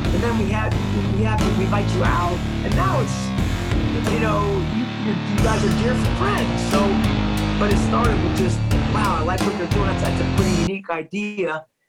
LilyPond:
<<
  \new Staff \with { instrumentName = "Distorted electric guitar" } { \clef bass \time 4/4 \key d \minor \tempo 4 = 90 <d, a, d>8 <d, a,>8 <g, d g>8 <d, a,>8 <a, e a>4 <d, a, d>4 | <c g c'>4 <f, c f>8 <d, a, d>8 <ees, bes, ees>4 <d, a, d>4 | <d, a, d>4 <bes, f bes>4 <d, a, d>8 <gis, dis gis>4 <d, a, d>8 | <ees, bes, ees>8 <d, a,>8 <d, a, d>8 <d, a,>8 r8 <f, c f>4 <gis, ees gis>8 | }
  \new Staff \with { instrumentName = "Distorted electric guitar" } { \clef bass \time 4/4 \key d \minor <d, a, d>8 <d, a,>8 <g, d g>8 <d, a,>8 <a, e a>4 <d, a, d>4 | <c g c'>4 <f, c f>8 <d, a, d>8 <ees, bes, ees>4 <d, a, d>4 | <d, a, d>4 <bes, f bes>4 <d, a, d>8 <gis, dis gis>4 <d, a, d>8 | <ees, bes, ees>8 <d, a,>8 <d, a, d>8 <d, a,>8 r8 <f, c f>4 <gis, ees gis>8 | }
  \new Staff \with { instrumentName = "Distorted electric guitar" } { \clef bass \time 4/4 \key d \minor r1 | r1 | <d, a, d>4 <bes, f bes>4 <d, a, d>8 <gis, dis gis>4 <d, a, d>8 | <ees, bes, ees>8 <d, a,>8 <d, a, d>8 <d, a,>8 r8 <f, c f>4 <gis, ees gis>8 | }
  \new Staff \with { instrumentName = "Fingered electric bass" } { \clef bass \time 4/4 \key d \minor d,,8 d,,8 g,,8 d,,8 a,,4 d,,4 | c,4 f,,8 d,,8 ees,,4 r4 | d,,4 bes,,4 d,,8 gis,,4 d,,8 | ees,,8 d,,8 d,,8 d,,8 r8 f,,4 gis,,8 | }
  \new DrumStaff \with { instrumentName = "Drums" } \drummode { \time 4/4 <hho bd>4 <hho bd>4 <hho bd sn>8. sn16 <hho bd>4 | <hho bd>4 <hho bd>8 bd8 <hho sn>4 r4 | <cymc bd>8 cymr8 <bd cymr>16 sn16 cymr8 <cymr sn>8 <bd cymr>8 cymr8 <bd cymr>8 | <bd cymr>8 cymr8 <bd cymr>8 cymr8 <cymr sn>8 <bd cymr>8 cymr8 <cymc bd>8 | }
>>